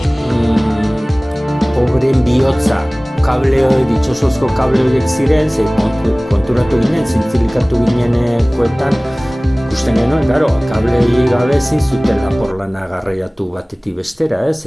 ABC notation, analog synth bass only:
X:1
M:4/4
L:1/8
Q:1/4=115
K:Dm
V:1 name="Analog synth bass" clef=bass
D,, D,, D,, A,,, D,, D,, D,, D,, | D,, D,, D,, A,,, D,, D,, D,, D,, | A,,, A,,, A,,, E,, A,,, A,,, A,,, A,,, | A,,, A,,, A,,, E,, A,,, A,,, A,,, A,,, |
C,, C,, C,, G,,, C,, C,, C,, C,, | C,, C,, C,, G,,, C,, C,, C,, C,, |]